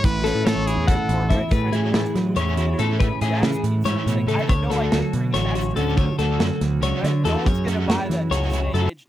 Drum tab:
HH |xxxxxxx|xxxxxxx|xxxxxxx|xxxxxxx|
SD |-oo-o-o|--oo---|--o----|-oo-o--|
BD |o---o-o|o------|o------|o------|

HH |xxxxxxx|xxxxxxx|
SD |-ooo-oo|--oo---|
BD |o------|o------|